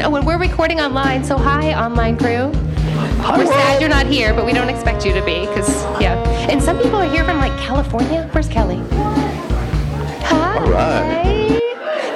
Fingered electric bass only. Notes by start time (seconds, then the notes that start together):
Already playing: A#1
0.22 D2
0.45 C2
0.91 A#1
1.03 D2
1.38 D#2
1.95 D#2
2.20 G2
2.54 D#2
2.77 D#3
3.11 C3
3.52 A#2
3.69 A1
3.93 A#1
4.27 C#2
4.50 A#1
4.85 C#2
5.09 C2
5.55 A#1
5.67 C#2
6.02 A1
6.25 A#1
6.59 C#2
6.83 A#1
7.18 C#2
7.41 C2
7.88 A#1
8.00 C#2
8.34 A1
8.58 A#1
8.92 D2
9.50 A#1
9.73 D2
10.20 C2
10.32 A#1
10.66 A#1
11.24 A#1
11.48 C#2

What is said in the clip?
Oh, and we're recording online, so hi, online crew. Hi, we're world. sad you're not here, but we don't expect you to be, because, yeah. And some people are here from, like, California. Where's Kelly? Hi. All right.